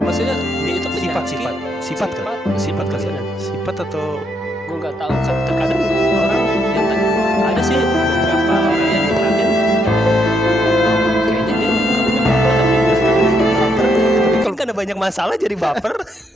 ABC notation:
X:1
M:3/4
L:1/16
Q:1/4=76
K:C
V:1 name="Violin"
f6 d2 c4 | B8 z4 | e8 a4 | g6 f2 e4 |
c8 f4 | e6 d2 c4 |]
V:2 name="Cello"
F2 G2 F4 A4 | G4 G2 A2 B2 G2 | z4 G2 A2 G2 F2 | G2 E6 G4 |
A4 F2 E2 D2 C2 | A4 G2 A2 G4 |]
V:3 name="Grand piano"
[F,,A,Dd]12 | [G,,G,Dd]12 | C,, c E F E G, E G, A, G, A, G, | E,, c E F E G, E G, A, G, A, G, |
A,,, c E F E A, E A, B, A, B, A, | C,, c E F E A, E A, B, A, B, A, |]